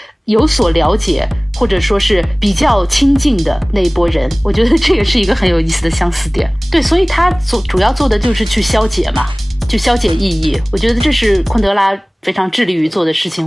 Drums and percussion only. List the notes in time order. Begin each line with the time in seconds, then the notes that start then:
0.39 kick
0.62 kick, open hi-hat
0.85 kick
1.08 open hi-hat
1.31 kick
1.54 open hi-hat
1.77 kick
2.00 open hi-hat
2.23 kick
2.46 open hi-hat
2.69 kick
2.93 open hi-hat
3.16 kick
3.39 open hi-hat
3.62 kick
3.85 open hi-hat
4.08 kick
4.31 kick, open hi-hat
4.54 kick
4.77 open hi-hat
5.00 kick
5.23 open hi-hat
5.46 kick
5.69 open hi-hat
5.93 kick
6.16 open hi-hat
6.39 kick
6.62 open hi-hat
6.85 kick
7.08 open hi-hat
7.31 kick
7.54 open hi-hat
7.77 kick, closed hi-hat, shaker
7.89 closed hi-hat
8.00 kick, open hi-hat, shaker
8.12 closed hi-hat
8.23 kick, snare, closed hi-hat, open hi-hat
8.34 snare, closed hi-hat
8.45 snare, open hi-hat, shaker
8.58 closed hi-hat
8.69 kick, closed hi-hat, shaker
8.81 closed hi-hat
8.93 open hi-hat, shaker
9.04 closed hi-hat
9.15 kick, snare, closed hi-hat, shaker
9.27 snare, closed hi-hat
9.39 open hi-hat, shaker
9.50 closed hi-hat
9.61 kick, closed hi-hat, shaker
9.73 closed hi-hat
9.85 open hi-hat, shaker
9.96 closed hi-hat
10.08 kick, snare, closed hi-hat, shaker
10.20 closed hi-hat
10.31 open hi-hat, shaker
10.42 snare, closed hi-hat
10.54 kick, closed hi-hat, shaker
10.66 closed hi-hat
10.77 open hi-hat, shaker
10.89 closed hi-hat
11.00 kick, snare, closed hi-hat, shaker
11.12 closed hi-hat
11.23 open hi-hat, shaker
11.35 closed hi-hat
11.46 kick, closed hi-hat, shaker
11.58 closed hi-hat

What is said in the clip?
有所了解，或者说是比较亲近的那一波人， 我觉得这也是一个很有意思的相似点。对，所以他做主要做的就是去消解嘛，去消解意义。我觉得这是昆德拉非常致力于做的事情。